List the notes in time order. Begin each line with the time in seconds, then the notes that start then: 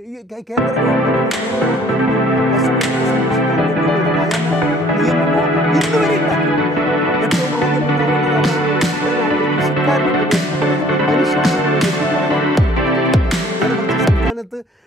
0.57 G3 A3 C4 E4 G4 A4 B4 C5 E5
0.76 C4 E4 G4 A4 D5
0.86 A3 E4 G4 B4 C5
1.04 A3 E4 G4 B4 C5
1.14 C4 E4 G4 A4 E5
1.31 A3 E4 G4 B4 C5, clap
1.50 A3 E4 G4 B4 C5
1.61 C4 E4 G4 A4 F#5
1.79 A3 E4 G4 B4 C5
1.89 C4 E4 G4 A4 E5
1.99 C4 E4 G4 A4 G5
2.06 A3 C4 E4 G4 A4 B4 C5 E5
2.26 C4 E4 G4 A4 E5
2.36 A3 E4 G4 B4 C5
2.54 A3 E4 G4 B4 C5
2.64 C4 E4 G4 A4 F#5
2.81 A3 C4 E4 G4 A4 B4 C5 E5, clap
2.93 C4 E4 G4 A4 F#5
3.00 A3 E4 G4 B4 C5
3.29 A3 C4 E4 G4 A4 B4 C5 G5
3.57 E3 D4 E4 F#4 G#4 B4 D5 E5
3.76 D4 E4 G#4 B4 D5
3.86 E3 E4 F#4 G#4 D5
4.04 E3 E4 F#4 G#4 D5
4.14 D4 E4 G#4 B4 E5
4.31 E3 G#4 E5, clap
4.50 E3 E4 F#4 G#4 D5
4.62 D4 E4 G#4 B4 F#5
4.79 E3 E4 F#4 G#4 E5
4.89 D4 E4 G#4 B4 E5
4.99 D4 E4 G#4 B4 G#5
5.06 E3 D4 E4 F#4 G#4 B4 D5 E5
5.26 D4 E4 G#4 B4 E5
5.35 E3 E4 F#4 G#4 D5
5.54 E3 E4 F#4 G#4 D5
5.64 D4 E4 G#4 B4 F#5
5.81 E3 E4 F#4 G#4 E5, clap
5.93 D4 E4 G#4 B4 F#5
6.00 E3 E4 F#4 G#4 D5
6.30 E3 D4 E4 F#4 G#4 B4 E5 G#5
6.57 D3 B3 D4 F#4 A4 B4 F#5
6.76 D4 F#4 A4 B4 E5
6.86 D3 D4 F#4 A4 B4
7.04 D3 D4 F#4 A4 B4
7.14 D4 F#4 A4 B4 F#5
7.32 D3 D4 F#4 A4 D5, snare, clap
7.50 D3 D4 F#4 A4 B4
7.62 D4 F#4 A4 B4 A5
7.79 D3 D4 F#4 A4 D5
7.89 D4 F#4 A4 B4 F#5
7.99 D4 F#4 A4 B4 B5
8.07 D3 D4 F#4 A4 B4 F#5
8.26 D4 F#4 A4 B4 F#5
8.36 D3 D4 F#4 A4 B4
8.45 snare
8.54 D3 D4 F#4 A4 B4
8.64 D4 F#4 A4 B4 A5
8.82 D3 D4 F#4 A4 D5 F#5, snare, clap
8.93 D4 F#4 A4 B4 A5
9.00 D3 D4 F#4 A4 B4
9.29 D3 D4 F#4 A4 B4 D5 B5
9.57 D3 C4 D4 E4 F#4 A4 C5 F#5
9.76 D4 F#4 A4 C5 E5
9.86 D3 D4 E4 F#4 C5
10.04 D3 D4 E4 F#4 C5
10.14 D4 F#4 A4 C5 F#5
10.32 D3 D4 E4 F#4 D5, snare, clap
10.50 D3 D4 E4 F#4 C5
10.62 D4 F#4 A4 C5 A5
10.79 D3 D4 E4 F#4 D5
10.89 D4 F#4 A4 C5 F#5
10.99 D4 F#4 A4 C5 B5
11.06 D3 D4 E4 F#4 A4 C5 F#5
11.26 D4 F#4 A4 C5 F#5
11.36 D3 D4 E4 F#4 C5
11.45 snare
11.54 D3 D4 E4 F#4 C5
11.64 D4 F#4 A4 C5 A5
11.81 D3 D4 E4 F#4 C5 D5, snare, clap
11.93 D4 F#4 A4 C5 A5
12.00 D3 D4 E4 F#4 E5
12.10 D3 D4 E4 F#4 E5
12.29 D3 D4 E4 F#4 A4 C5 D5 B5
12.57 G3 C4 E4 G4 A4 E5, kick
12.68 A4
12.76 C4 E4 G4 A4 C5 D5
12.87 E5
12.95 G4
13.05 C5
13.14 C4 E4 A4 C5 E5, kick
13.24 E5
13.32 G4, snare, clap
13.43 A4
13.51 C5
13.61 C4 E4 G4 A4 E5 F#5
13.70 G4
13.80 C5
13.89 C4 E4 G4 A4 C5 E5
13.99 C4 E4 G4 A4 E5 G5
14.07 G4, kick
14.18 A4
14.26 C4 E4 G4 A4 C5 E5